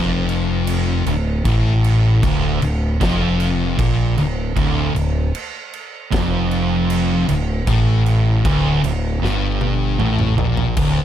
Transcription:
Already playing: fingered electric bass F1, distorted electric guitar F2
0.29 crash
0.67 crash
1.06 fingered electric bass D1, distorted electric guitar D2, crash
1.45 fingered electric bass A1, distorted electric guitar A2, kick, crash
1.84 crash
2.23 fingered electric bass D1, distorted electric guitar D2, kick, crash
2.62 fingered electric bass D1, distorted electric guitar D2, crash
3.01 fingered electric bass F1, distorted electric guitar F2, kick, snare, crash
3.40 crash
3.79 fingered electric bass A#1, distorted electric guitar A#2, kick, crash
4.17 fingered electric bass D1, distorted electric guitar D2, crash
4.57 fingered electric bass D1, distorted electric guitar D2, kick, crash
4.94 fingered electric bass D1, distorted electric guitar D2, crash
5.35 crash
5.73 crash
6.12 fingered electric bass F1, distorted electric guitar F2, kick, snare, crash
6.51 crash
6.90 crash
7.29 fingered electric bass D1, distorted electric guitar D2, crash
7.67 fingered electric bass A1, distorted electric guitar A2, kick, crash
8.06 crash
8.45 fingered electric bass D1, distorted electric guitar D2, kick, crash
8.83 fingered electric bass D1, distorted electric guitar D2, crash
9.23 fingered electric bass G1, distorted electric guitar G2, snare
9.61 high tom
10.00 fingered electric bass A1, distorted electric guitar A2, mid tom
10.19 mid tom
10.38 fingered electric bass A#1, distorted electric guitar A#2, floor tom
10.57 floor tom
10.77 fingered electric bass D1, distorted electric guitar D2, kick, crash

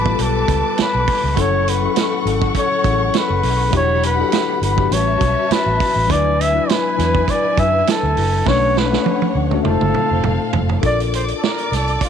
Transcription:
Already playing: fingered electric bass A1, tine electric piano G3 B3 F4 A4 B4, flugelhorn B4, string section B4 A5 D6
0.04 tine electric piano G3 B3 F4, kick
0.09 tine electric piano G4
0.15 tine electric piano A4, closed hi-hat
0.19 fingered electric bass B1, flugelhorn A4
0.48 fingered electric bass C#2, kick, closed hi-hat
0.78 muted fingered electric bass stroke, snare, closed hi-hat
0.82 flugelhorn B4
0.95 fingered electric bass B1
1.08 kick, open hi-hat
1.24 fingered electric bass C#2
1.36 fingered electric bass F#1, tine electric piano F#3 C#4 E4 A4, string section A4 F#5 C#6, kick, closed hi-hat
1.40 flugelhorn C#5
1.68 flugelhorn B4, closed hi-hat
1.81 tine electric piano F#3 C#4 E4
1.85 tine electric piano A4
1.96 snare, closed hi-hat
2.24 fingered electric bass G#1, tine electric piano F#3 C#4 E4 A4, closed hi-hat
2.42 kick
2.55 kick, closed hi-hat
2.59 flugelhorn C#5
2.83 fingered electric bass A1, tine electric piano F#3 C#4 E4 G#4, kick, closed hi-hat
2.93 tine electric piano A4
3.14 snare, closed hi-hat
3.18 flugelhorn B4
3.30 fingered electric bass F#1
3.43 fingered electric bass B1, open hi-hat
3.71 fingered electric bass E1, tine electric piano F#3 D4 E4, string section G4 F#5 B5, kick, closed hi-hat
3.75 tine electric piano G4, flugelhorn C#5
4.03 flugelhorn B4, closed hi-hat
4.17 tine electric piano D4 E4 F#4 A4
4.32 snare, closed hi-hat
4.62 fingered electric bass G1, flugelhorn B4, closed hi-hat
4.76 tine electric piano F#3 D4 E4 G4, kick
4.89 fingered electric bass A1, tine electric piano G3 C#4 F#4, string section F#4 E5 A5, closed hi-hat
4.93 tine electric piano B4, flugelhorn C#5
5.21 fingered electric bass B1, kick, closed hi-hat
5.51 flugelhorn B4, muted fingered electric bass stroke, snare, closed hi-hat
5.66 fingered electric bass A1
5.80 kick, open hi-hat
5.96 fingered electric bass A1
6.07 fingered electric bass D2, tine electric piano F#3 D4 E4 B4, string section E4 B4 G#5, kick, closed hi-hat
6.11 flugelhorn D5
6.41 flugelhorn E5, closed hi-hat
6.53 tine electric piano F#3 D4 E4 B4
6.69 flugelhorn B4, snare, closed hi-hat
6.96 fingered electric bass E2, tine electric piano F#3 D4 E4 B4, snare, closed hi-hat
7.15 kick
7.28 flugelhorn D5, kick, closed hi-hat
7.56 fingered electric bass F#2, tine electric piano F#3 D4 E4 B4, flugelhorn E5, kick, closed hi-hat
7.87 flugelhorn A4, snare, closed hi-hat
8.03 fingered electric bass D2
8.17 fingered electric bass F#1, open hi-hat
8.45 fingered electric bass B1, tine electric piano A3 C#4 D4 B4, string section D4 C#5 F#5, flugelhorn C#5, kick, snare
8.77 flugelhorn B4, snare
8.91 tine electric piano A3 C#4 D4 B4, snare
9.06 high tom
9.22 high tom
9.35 fingered electric bass D2
9.50 tine electric piano A3 C#4 D4 F#4, mid tom
9.63 fingered electric bass F1, tine electric piano A3 D#4 F4, string section C4 A4 F5, mid tom
9.67 flugelhorn A4, tine electric piano C5
9.81 fingered electric bass G1, mid tom
9.94 mid tom
10.11 fingered electric bass F1
10.24 fingered electric bass F1, mid tom
10.53 fingered electric bass F1, floor tom
10.69 floor tom
10.82 fingered electric bass A#1, tine electric piano D4 F4 A4 A#4, string section D5 D6, kick, closed hi-hat
10.86 flugelhorn D5
11.00 closed hi-hat
11.14 flugelhorn C5, closed hi-hat
11.28 closed hi-hat
11.38 flugelhorn A4
11.44 flugelhorn A#4, snare
11.59 closed hi-hat
11.72 fingered electric bass C2, flugelhorn A4, snare, closed hi-hat
11.88 closed hi-hat
12.01 flugelhorn F4, kick, closed hi-hat

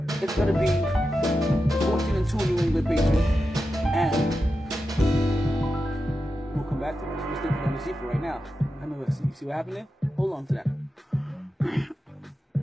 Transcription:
0.08 snare
0.28 snare
0.37 upright bass G1, upright piano E3 A3 B3 D4, brush sweep, kick
0.55 upright piano E5
0.65 upright bass F#1, snare, hi-hat pedal
0.83 upright piano D5
0.94 upright bass D2, upright piano F#5, brush sweep, kick
1.12 upright piano E5
1.23 upright piano E3 A3 B3 D4, snare, hi-hat pedal
1.41 upright piano D5, snare
1.51 upright bass D2, brush sweep, kick
1.69 upright piano C5, snare
1.80 upright piano F#3 A3 C4 E4, snare, hi-hat pedal
1.98 snare
2.10 upright bass A1, brush sweep, kick
2.38 snare, hi-hat pedal
2.56 snare
2.67 upright bass G1, brush sweep, kick
2.86 upright piano E5
2.96 upright bass F#1, upright piano E3 A3 B3 D4, snare, hi-hat pedal
3.06 upright piano C#5
3.13 upright piano D5, kick, ride
3.25 upright bass D2, brush sweep
3.54 snare, hi-hat pedal
3.72 upright piano E5, snare
3.83 upright bass G1, upright piano G5, brush sweep, kick
4.12 upright piano E3 A3 B3 D4, snare, hi-hat pedal
4.29 muted upright bass stroke, snare
4.41 upright bass D2, brush sweep, kick
4.70 snare, hi-hat pedal
4.88 snare
4.98 upright bass G1, upright piano G2 G3 B3 E4, kick, crash
5.16 cymbal swell
5.29 upright piano G4
5.36 upright piano B4
5.44 upright piano E5
5.53 upright piano G5
5.63 upright piano B5
5.74 upright piano E6
5.85 upright piano G6

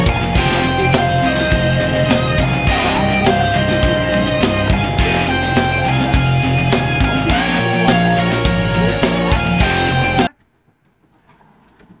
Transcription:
Already playing: string section F3 C#4 A#4
0.06 picked electric bass F1, distorted electric guitar A#2 F3, lead electric guitar F5 G#5, kick, crash
0.21 distorted electric guitar A#2 F3
0.35 picked electric bass F1, distorted electric guitar F2 C3 F3, string section C4 G#4, lead electric guitar G5, kick, crash
0.40 lead electric guitar C5
0.51 snare
0.65 picked electric bass F1, distorted electric guitar F2 C3, crash
0.80 distorted electric guitar F2 C3
0.93 picked electric bass F1, distorted electric guitar F2 C3, snare, crash
0.98 lead electric guitar C5 F5
1.23 picked electric bass C2, distorted electric guitar F2 C3, lead electric guitar C5 D#5, crash
1.36 distorted electric guitar F2 C3, snare
1.52 picked electric bass F1, distorted electric guitar F2 C3, kick, crash
1.80 picked electric bass F1, distorted electric guitar F2 C3, crash
1.94 distorted electric guitar F2 C3
2.08 picked electric bass D#1, distorted electric guitar F2 C3, snare, crash
2.38 picked electric bass B1, distorted electric guitar F2 C3, lead electric guitar F5, kick, crash
2.43 lead electric guitar G#5
2.54 distorted electric guitar F2 C3
2.66 picked electric bass C1, distorted electric guitar C2 G2 C3, string section D#3 G4, lead electric guitar D#5, kick, crash
2.71 lead electric guitar G5
2.84 snare
2.95 picked electric bass C2, distorted electric guitar C2 G2, crash
3.10 distorted electric guitar C2 G2
3.24 picked electric bass C1, distorted electric guitar C2 G2, lead electric guitar F5, snare, crash
3.30 lead electric guitar C5
3.54 picked electric bass C1, distorted electric guitar C2 G2, lead electric guitar D#5, crash
3.58 lead electric guitar C5
3.69 distorted electric guitar C2 G2, snare
3.82 picked electric bass A#1, distorted electric guitar C2 G2, kick, crash
4.12 distorted electric guitar C2 G2, crash
4.25 distorted electric guitar C2 G2
4.40 picked electric bass C1, distorted electric guitar C2 G2, snare, crash
4.69 picked electric bass G1, distorted electric guitar C2 G2, lead electric guitar F5, kick, crash
4.74 lead electric guitar G#5
4.83 distorted electric guitar C2 G2
4.98 picked electric bass F1, distorted electric guitar F2 C3 F3, string section F3 C4 G#4, kick, crash
5.15 snare
5.26 picked electric bass F1, distorted electric guitar F2 C3, lead electric guitar G5, crash
5.30 lead electric guitar C5
5.42 distorted electric guitar F2 C3
5.56 picked electric bass F1, distorted electric guitar F2 C3, snare, crash
5.84 picked electric bass C2, distorted electric guitar F2 C3, crash
5.89 lead electric guitar F5 G#5
5.98 distorted electric guitar F2 C3, snare
6.12 picked electric bass F1, distorted electric guitar F2 C3, lead electric guitar G#5, kick, crash
6.17 lead electric guitar F5
6.42 picked electric bass F1, distorted electric guitar F2 C3, crash
6.58 distorted electric guitar F2 C3
6.70 picked electric bass D#1, distorted electric guitar F2 C3, snare, crash
7.00 picked electric bass G#1, distorted electric guitar F2 C3, kick, crash
7.04 lead electric guitar F5 G#5
7.14 distorted electric guitar F2 C3
7.29 picked electric bass A#1, distorted electric guitar A#2 F3 A#3, string section C#4 A#4, lead electric guitar G5, kick, crash
7.33 lead electric guitar C#5
7.57 distorted electric guitar A#2 F3, picked electric bass A#2, crash
7.73 distorted electric guitar A#2 F3
7.87 picked electric bass A#1, distorted electric guitar A#2 F3, lead electric guitar C#5 F5, snare, crash
8.17 picked electric bass A#1, distorted electric guitar A#2 F3, lead electric guitar A#4 C#5, crash
8.31 distorted electric guitar A#2 F3, snare
8.44 picked electric bass G#1, distorted electric guitar A#2 F3, kick, crash
8.73 distorted electric guitar A#2 F3, crash
8.88 distorted electric guitar A#2 F3
9.02 picked electric bass A#1, distorted electric guitar A#2 F3, snare, crash
9.31 picked electric bass D#1, distorted electric guitar A#2 F3, lead electric guitar G#5, kick, crash
9.36 lead electric guitar F5
9.45 distorted electric guitar A#2 F3
9.58 picked electric bass F1, distorted electric guitar F2 C3 F3, lead electric guitar G5, kick, crash
9.62 string section C4 G#4, lead electric guitar C5
9.88 picked electric bass F1, distorted electric guitar F2 C3, crash
10.02 distorted electric guitar F2 C3
10.17 picked electric bass F1, distorted electric guitar F2 C3, lead electric guitar F5, snare, crash
10.22 lead electric guitar C5

